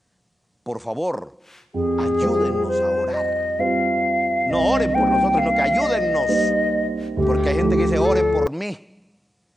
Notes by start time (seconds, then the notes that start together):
1.74 F2 G#4
2.21 G3 C4 F4 C5
2.68 C5
3.14 D#5
3.59 G3 C4 F4 C5 F5
4.50 C2 D#5
4.95 G3 A#3 D#4 C5 G5
5.38 F5
5.82 D#5
6.28 G3 A#3 D#4 C5
7.17 D2 G4
7.61 F3 A3 E4 A4
8.05 A4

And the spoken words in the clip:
Por favor, ayúdennos a orar. No oren por nosotros, sino que ayúdennos. Porque hay gente que dice, ore por mí